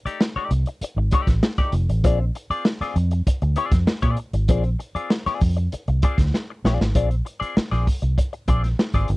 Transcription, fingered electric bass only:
0.05 muted fingered electric bass stroke soft
0.36 muted fingered electric bass stroke soft
0.51 0.64 C2 loud
0.81 muted fingered electric bass stroke soft
0.96 1.09 G#1 medium
1.27 1.40 A1 medium
1.73 1.86 F1 loud
1.89 2.04 A1 medium
2.04 2.29 A#1 loud
2.50 muted fingered electric bass stroke soft
2.81 muted fingered electric bass stroke soft
2.96 3.21 F2 loud
3.27 muted fingered electric bass stroke soft
3.42 3.55 D2 medium
3.72 3.85 F2 medium
4.02 4.15 A#2 medium
4.33 4.46 G#1 medium
4.49 4.74 A#1 medium
4.95 muted fingered electric bass stroke soft
5.26 muted fingered electric bass stroke soft
5.42 5.67 F2 medium
5.73 muted fingered electric bass stroke soft
5.88 6.00 C2 medium
6.18 6.30 D2 medium
6.64 6.77 A#1 medium
6.79 6.92 G#1 medium
6.95 7.20 A#1 loud
7.41 muted fingered electric bass stroke soft
7.57 muted fingered electric bass stroke medium
7.72 7.84 A#1 medium
8.02 8.15 C2 medium
8.48 8.73 A#1 medium
8.94 9.06 G#1 medium
9.10 9.16 G1 loud

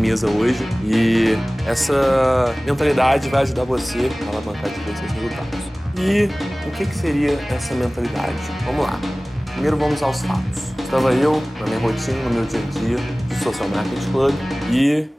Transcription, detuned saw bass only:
0.00 0.12 B1 loud
0.17 0.45 F#1 medium
0.49 0.66 B1 loud
0.71 0.80 B1 medium
1.04 1.27 F#1 loud
1.26 1.54 B1 loud
1.59 1.87 D#2 loud
1.91 2.20 A#1 medium
2.24 2.41 D#2 medium
2.46 2.75 D#2 medium
2.79 2.87 D#2 medium
3.01 3.30 D#2 loud
3.34 3.62 D#2 loud
3.67 3.95 A#1 medium
4.00 4.16 D#2 medium
4.21 4.50 D#2 medium
4.54 4.62 D#2 medium
4.76 5.05 D#2 loud
5.09 5.38 D#2 loud
5.42 5.70 A#1 medium
5.74 5.91 D#2 loud
5.96 6.25 D#2 medium
6.29 6.38 D#2 medium
6.51 6.80 D#2 loud
6.84 7.13 D#2 loud
7.17 7.46 A#1 medium
7.50 7.67 D#2 loud
7.72 8.01 D#2 medium
8.05 8.21 C#2 medium
8.27 8.55 D#2 medium
8.59 8.88 B1 loud
8.93 9.21 F#1 medium
9.25 9.42 B1 loud
9.47 9.76 B1 medium
9.80 9.88 B1 medium
10.02 10.30 B1 loud
10.35 10.63 B1 loud
10.68 10.96 F#1 medium
11.00 11.17 B1 medium
11.22 11.51 B1 medium
11.55 11.63 B1 medium
11.78 12.06 B1 loud
12.10 12.39 B1 loud
12.43 12.71 F#1 medium
12.76 12.92 B1 loud
12.98 13.26 B1 medium
13.31 13.39 B1 medium
13.53 13.81 B1 loud
13.85 14.14 B1 loud
14.18 14.47 F#1 medium
14.51 14.67 B1 loud
14.72 14.84 B1 medium

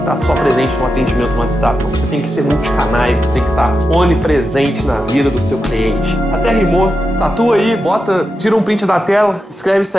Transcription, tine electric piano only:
0.00 0.20 A#3 medium
0.00 0.21 D#4 medium
0.00 0.22 F4 medium
0.00 0.23 F#4 medium
0.00 0.39 C#5 loud
0.20 0.32 A#3 medium
0.20 0.33 D#4 medium
0.20 0.33 F4 medium
0.20 0.34 F#4 medium
0.20 0.34 F5 loud
0.35 0.62 A#3 medium
0.35 0.62 D#4 medium
0.35 0.63 F4 medium
0.35 0.63 F#4 medium
0.35 0.64 C#5 loud
1.04 2.46 A3 medium
1.04 2.47 E4 medium
1.04 2.48 F#4 medium
1.09 2.48 G#4 medium
1.09 2.49 C#5 medium
2.48 2.61 A3 medium
2.48 2.61 E4 medium
2.48 2.61 F#4 medium
2.48 2.62 G#4 medium
2.48 2.62 E5 loud
2.63 2.90 A3 medium
2.63 2.90 E4 medium
2.63 2.91 F#4 medium
2.63 2.91 G#4 medium
2.63 2.92 C#5 medium
3.32 4.74 A3 medium
3.32 4.75 E4 medium
3.32 4.76 F#4 medium
3.38 4.77 G#4 medium
3.38 4.78 C#5 medium
4.77 4.89 A3 medium
4.77 4.90 E4 medium
4.77 4.90 F#4 medium
4.77 4.91 G#4 medium
4.77 4.91 E5 medium
4.92 5.19 A3 medium
4.92 5.19 E4 medium
4.92 5.20 F#4 medium
4.92 5.20 G#4 medium
4.92 5.20 C#5 medium
5.60 9.04 A#3 medium
5.60 9.06 D#4 medium
5.65 9.09 F4 medium
5.65 9.11 F#4 medium
5.70 9.14 C#5 medium

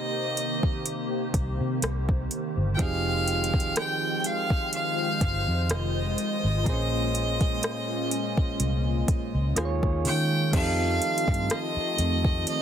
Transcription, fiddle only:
0.00 0.87 D#5 medium
2.75 2.83 G5 medium
2.81 3.77 F5 loud
3.78 4.20 G5 loud
4.20 4.28 G5 medium
4.26 4.74 F5 loud
4.75 5.73 F5 loud
5.71 9.57 D#5 loud
10.07 10.51 G5 loud
10.55 11.54 F5 loud
11.52 12.48 D#5 loud
12.49 12.62 D#5 loud

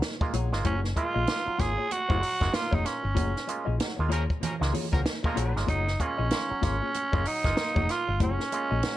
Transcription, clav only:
0.21 0.33 G#3 medium
0.21 0.33 A#3 medium
0.21 0.33 F4 medium
0.34 0.52 F#3 medium
0.52 0.65 G#3 medium
0.52 0.65 A#3 medium
0.52 0.65 F4 medium
0.65 0.83 F#3 medium
0.96 1.15 G#3 medium
0.96 1.14 A#3 medium
0.96 1.14 F4 medium
1.15 1.20 A#3 soft
1.15 1.20 F4 soft
1.28 1.46 A#3 medium
1.28 1.47 F4 medium
1.47 1.59 F#3 medium
1.60 1.78 A#3 medium
1.60 1.78 F4 medium
2.09 2.22 G#3 medium
2.09 2.22 A#3 medium
2.09 2.22 F4 medium
2.22 2.41 F#3 medium
2.41 2.53 G#3 medium
2.41 2.53 A#3 medium
2.41 2.53 F4 medium
2.54 2.72 A#3 medium
2.54 2.72 F4 medium
2.73 2.85 F#3 medium
2.85 3.03 A#3 medium
2.85 3.03 F4 medium
3.17 3.35 F#3 medium
3.36 3.41 A#3 soft
3.36 3.41 F4 soft
3.48 3.66 G#3 medium
3.48 3.67 A#3 medium
3.48 3.67 F4 medium
3.80 3.98 F#3 medium
3.99 4.11 G#3 medium
3.99 4.10 A#3 medium
3.99 4.10 F4 medium
4.12 4.19 A#3 soft
4.12 4.19 F4 soft
4.61 4.73 G#3 medium
4.61 4.74 A#3 medium
4.61 4.74 F4 medium
4.93 5.05 F#3 medium
5.25 5.37 G#3 medium
5.25 5.37 A#3 medium
5.25 5.37 F4 medium
5.38 5.56 F#3 medium
5.56 5.68 G#3 medium
5.56 5.68 A#3 medium
5.56 5.68 F4 medium
5.69 5.87 F#3 medium
6.00 6.18 G#3 medium
6.00 6.18 A#3 medium
6.00 6.18 F4 loud
6.19 6.24 A#3 soft
6.19 6.24 F4 soft
6.32 6.50 A#3 medium
6.32 6.50 F4 medium
6.51 6.63 F#3 medium
6.63 6.81 A#3 medium
6.63 6.82 F4 medium
7.13 7.25 G#3 medium
7.13 7.26 A#3 medium
7.13 7.26 F4 medium
7.26 7.44 F#3 medium
7.44 7.57 G#3 medium
7.44 7.56 A#3 medium
7.44 7.56 F4 medium
7.57 7.75 A#3 medium
7.57 7.76 F4 medium
7.76 7.89 F#3 medium
7.89 8.07 A#3 medium
7.89 8.08 F4 medium
8.21 8.39 F#3 medium
8.40 8.45 A#3 soft
8.40 8.45 F4 soft
8.52 8.70 G#3 medium
8.52 8.71 A#3 medium
8.52 8.71 F4 medium
8.84 8.97 F#3 soft

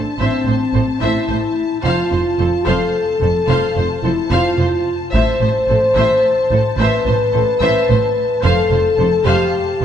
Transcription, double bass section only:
0.20 0.28 A1 medium
0.47 0.55 A1 soft
0.75 0.83 A1 soft
1.02 1.10 A1 medium
1.29 1.37 A1 soft
1.85 1.93 F1 medium
2.12 2.20 F1 soft
2.40 2.48 F1 soft
2.67 2.75 F1 soft
3.22 3.30 F1 soft
3.49 3.57 F1 medium
3.76 3.84 F1 soft
4.04 4.12 F1 soft
4.31 4.39 F1 medium
4.59 4.67 F1 soft
5.14 5.22 A1 medium
5.41 5.49 A1 soft
5.68 5.76 A1 soft
5.96 6.04 A1 medium
6.51 6.59 A1 soft
6.79 6.87 A1 medium
7.07 7.15 A1 soft
7.35 7.43 A1 soft
7.62 7.70 A1 medium
7.90 7.98 A1 soft
8.44 8.52 F1 medium
8.71 8.79 F1 soft
8.99 9.07 F1 soft
9.26 9.34 F1 medium

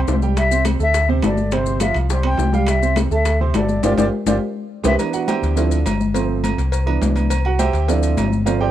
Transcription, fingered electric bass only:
0.07 0.74 C2 medium
0.79 1.20 D2 loud
1.23 1.90 G1 medium
1.95 2.35 C2 loud
2.38 3.05 C2 loud
3.10 3.51 D2 loud
3.54 3.81 G1 medium
3.83 3.94 G1 medium
3.97 4.08 G1 medium
4.26 4.37 G1 loud
4.84 4.95 C2 medium
5.42 5.83 D2 loud
5.85 6.52 G1 medium
6.58 6.98 C2 medium
7.01 7.68 C2 loud
7.73 8.14 D2 loud
8.17 8.70 G1 medium

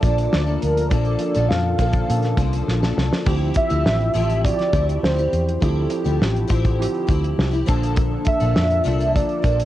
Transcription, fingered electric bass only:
0.03 0.26 A#1 medium
0.33 0.56 D2 medium
0.63 0.92 D2 medium
0.91 1.15 A#1 loud
1.36 1.48 A#1 loud
1.50 1.74 F2 loud
1.79 2.03 A#1 medium
2.10 2.33 A#2 loud
2.37 2.61 C2 medium
2.68 2.92 A#1 medium
2.98 3.09 C2 medium
3.27 3.50 D2 loud
3.71 3.83 D2 loud
3.86 4.09 A1 medium
4.15 4.50 A1 loud
4.73 4.97 D2 loud
5.03 5.27 D2 medium
5.33 5.56 E2 medium
5.62 5.86 D2 loud
6.06 6.18 D2 medium
6.21 6.44 A1 medium
6.50 6.86 A1 medium
7.09 7.33 D2 medium
7.38 7.62 C2 medium
7.69 8.15 A#1 medium
8.42 8.53 A#1 medium
8.57 8.80 F2 loud
8.85 9.21 C2 medium
9.44 9.65 A#1 medium

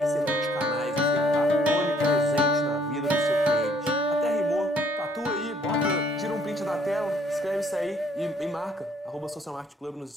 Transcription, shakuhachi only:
0.00 0.22 D5 medium
0.22 0.27 D5 medium
0.26 0.93 C5 medium
0.91 1.96 D5 loud
1.97 2.75 D5 loud
3.05 3.65 D5 loud
3.63 3.83 C5 medium
3.83 4.02 C#5 medium
4.02 5.18 D5 medium
5.77 9.32 D5 medium

